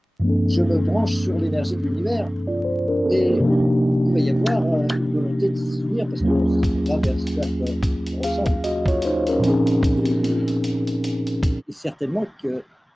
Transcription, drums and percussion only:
6.63 kick, closed hi-hat
6.86 closed hi-hat
7.03 kick, closed hi-hat
7.27 closed hi-hat
7.43 closed hi-hat
7.67 closed hi-hat
7.83 kick, closed hi-hat
8.07 closed hi-hat
8.23 closed hi-hat
8.46 kick, closed hi-hat
8.64 closed hi-hat
8.86 kick, closed hi-hat
9.02 closed hi-hat
9.27 closed hi-hat
9.44 closed hi-hat
9.67 closed hi-hat
9.83 kick, closed hi-hat
10.05 closed hi-hat
10.24 closed hi-hat
10.48 closed hi-hat
10.64 closed hi-hat
10.87 closed hi-hat
11.04 closed hi-hat
11.27 closed hi-hat
11.43 kick, closed hi-hat

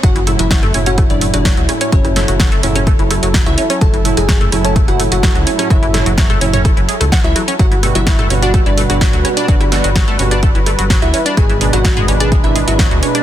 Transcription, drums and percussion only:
0.03 kick, closed hi-hat
0.16 closed hi-hat
0.27 cross-stick, open hi-hat
0.39 closed hi-hat
0.51 kick, snare, closed hi-hat
0.63 cross-stick, closed hi-hat, mid tom
0.74 open hi-hat
0.86 closed hi-hat
0.98 kick, cross-stick, closed hi-hat
1.10 closed hi-hat
1.21 open hi-hat
1.34 cross-stick, closed hi-hat
1.45 kick, snare, closed hi-hat
1.57 closed hi-hat
1.69 cross-stick, open hi-hat
1.81 closed hi-hat
1.92 kick, closed hi-hat
2.05 cross-stick, closed hi-hat
2.16 snare, open hi-hat
2.28 closed hi-hat
2.40 kick, cross-stick, snare, closed hi-hat
2.52 closed hi-hat
2.63 open hi-hat
2.76 cross-stick, closed hi-hat
2.87 kick, closed hi-hat
2.99 closed hi-hat
3.11 cross-stick, open hi-hat
3.23 closed hi-hat
3.34 kick, snare, closed hi-hat
3.46 cross-stick, closed hi-hat
3.58 open hi-hat
3.70 closed hi-hat
3.81 kick, cross-stick, closed hi-hat
3.94 closed hi-hat
4.05 open hi-hat
4.17 cross-stick, closed hi-hat
4.29 kick, snare, closed hi-hat
4.41 closed hi-hat, mid tom
4.52 cross-stick, open hi-hat
4.65 closed hi-hat
4.76 kick, closed hi-hat
4.88 cross-stick, closed hi-hat
5.00 open hi-hat
5.12 closed hi-hat
5.23 kick, cross-stick, snare, closed hi-hat
5.35 closed hi-hat
5.47 open hi-hat
5.59 cross-stick, closed hi-hat
5.70 kick, closed hi-hat
5.83 closed hi-hat
5.94 cross-stick, snare, open hi-hat
6.06 closed hi-hat
6.18 kick, snare, closed hi-hat
6.30 cross-stick, closed hi-hat, mid tom
6.41 open hi-hat
6.54 closed hi-hat, mid tom
6.65 kick, cross-stick, closed hi-hat
6.77 closed hi-hat
6.89 open hi-hat
7.01 cross-stick, closed hi-hat
7.12 kick, snare, closed hi-hat
7.24 closed hi-hat
7.36 cross-stick, open hi-hat
7.48 closed hi-hat
7.59 kick, closed hi-hat
7.72 closed hi-hat
7.83 cross-stick, open hi-hat
7.95 closed hi-hat
8.07 kick, snare, closed hi-hat
8.19 cross-stick, closed hi-hat, mid tom
8.30 open hi-hat
8.43 closed hi-hat
8.54 kick, cross-stick, closed hi-hat
8.66 closed hi-hat
8.78 open hi-hat
8.90 cross-stick, closed hi-hat
9.01 kick, snare, closed hi-hat
9.13 closed hi-hat
9.25 cross-stick, open hi-hat
9.37 closed hi-hat
9.48 kick, closed hi-hat
9.61 cross-stick, closed hi-hat
9.72 snare, open hi-hat
9.84 closed hi-hat
9.96 kick, cross-stick, snare, closed hi-hat
10.08 closed hi-hat
10.19 open hi-hat
10.31 cross-stick, closed hi-hat
10.43 kick, closed hi-hat
10.55 closed hi-hat
10.66 cross-stick, open hi-hat
10.79 closed hi-hat
10.90 kick, snare, closed hi-hat
11.02 cross-stick, closed hi-hat
11.14 open hi-hat
11.26 closed hi-hat
11.37 kick, cross-stick, closed hi-hat
11.50 closed hi-hat
11.61 open hi-hat
11.73 cross-stick, closed hi-hat
11.85 kick, snare, closed hi-hat
11.97 closed hi-hat, mid tom
12.08 cross-stick, open hi-hat
12.20 closed hi-hat
12.32 kick, closed hi-hat
12.44 cross-stick, closed hi-hat
12.56 open hi-hat
12.68 closed hi-hat
12.79 kick, cross-stick, snare, closed hi-hat
12.91 closed hi-hat
13.03 open hi-hat
13.15 cross-stick, closed hi-hat

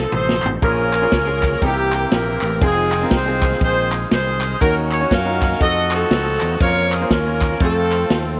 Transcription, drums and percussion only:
0.12 mid tom
0.29 snare
0.42 clap, floor tom
0.62 kick, ride
0.93 clap, ride
1.12 kick, snare, ride
1.43 kick, snare, clap, ride
1.53 snare
1.62 kick, ride
1.92 clap, ride
2.12 snare, ride
2.41 clap, ride
2.61 kick, ride
2.92 clap, ride
3.11 kick, snare, ride
3.42 kick, clap, ride
3.52 snare
3.61 kick, ride
3.92 clap, ride
4.11 snare, ride
4.41 clap, ride
4.61 kick, ride
4.91 clap, ride
5.11 kick, snare, ride
5.41 kick, snare, clap, ride
5.52 snare
5.61 kick, ride
5.91 clap, ride
6.11 snare, ride
6.40 clap, ride
6.60 kick, ride
6.92 clap, ride
7.11 kick, snare, ride
7.41 kick, snare, clap, ride
7.52 snare
7.60 kick, ride
7.91 clap, ride
8.10 snare, ride

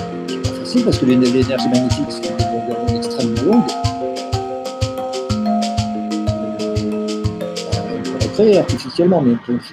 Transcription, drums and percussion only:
0.28 shekere
0.44 shekere
0.77 shekere
0.92 shekere
1.25 shekere
1.42 shekere
1.74 shekere
1.90 shekere
2.23 shekere
2.39 shekere
2.88 shekere
3.20 shekere
3.36 shekere
3.69 shekere
3.84 shekere
4.17 shekere
4.33 shekere
4.65 shekere
4.82 shekere
5.13 shekere
5.30 shekere
5.62 shekere
5.78 shekere
6.12 shekere
6.28 shekere
6.60 shekere
6.76 shekere
7.08 shekere
7.24 shekere
7.56 shekere
7.72 shekere
8.05 shekere
8.21 shekere
8.53 shekere
8.69 shekere

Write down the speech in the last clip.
n'est pas facile parce que l'énergie magnétique, c'est des longueurs d'onde extrêmement longues. Euh, ben, on peut recréer artificiellement, mais on peut